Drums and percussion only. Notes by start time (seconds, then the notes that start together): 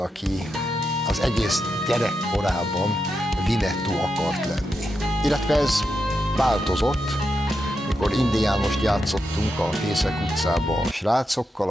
0.26 kick, open hi-hat
0.54 open hi-hat
0.82 open hi-hat
1.10 kick, open hi-hat
1.24 kick
1.36 kick, open hi-hat
1.65 open hi-hat
1.93 open hi-hat
2.21 open hi-hat
2.35 kick
2.48 kick, open hi-hat
2.77 open hi-hat
3.05 open hi-hat
3.32 kick, open hi-hat
3.46 kick
3.60 kick, open hi-hat
3.88 open hi-hat
4.16 open hi-hat
4.44 open hi-hat
4.58 kick
4.72 kick, open hi-hat
5.00 open hi-hat
5.28 snare, open hi-hat
5.55 kick, open hi-hat
5.69 kick
5.83 kick, open hi-hat
6.10 open hi-hat
6.37 snare, open hi-hat
6.67 open hi-hat
6.80 kick
6.94 kick, open hi-hat
7.22 open hi-hat
7.50 snare, open hi-hat
7.77 open hi-hat
7.92 kick
8.05 kick, open hi-hat
8.34 open hi-hat
8.62 snare
8.89 mid tom
9.03 floor tom
9.17 kick, crash
9.73 snare, open hi-hat
10.01 kick
10.29 open hi-hat
10.57 kick
10.85 snare, open hi-hat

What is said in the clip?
aki az egész gyerekkorában Vinettu akart lenni. Illetve ez változott, mikor indiánost játszottunk a Fészek utcába a srácokkal,